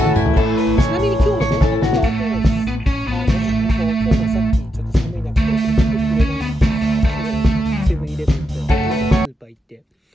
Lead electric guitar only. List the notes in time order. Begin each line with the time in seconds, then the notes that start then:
Already playing: A4
2.04 A3
2.67 B3
2.86 C#4
3.08 B3
3.29 A3
3.70 A3
5.37 A3
6.20 C#4
6.42 B3
6.62 A3
7.05 A3
8.71 A3